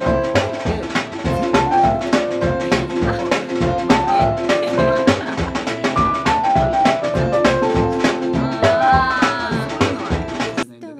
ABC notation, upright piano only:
X:1
M:4/4
L:1/8
Q:"Swing" 1/4=203
K:C
V:1 name="Upright piano"
[Ec]4 z4 | z2 a [^fg] [_e=e]2 d2 | c2 z6 | z2 a [^fg] [_e=e]2 d2 |
[Ec]2 z6 | d'2 a g e g e d | c d c [CA]4- [CA]- | [CA] z e g c' e' [_e'=e']2- |
[_e'=e']4 z4 |]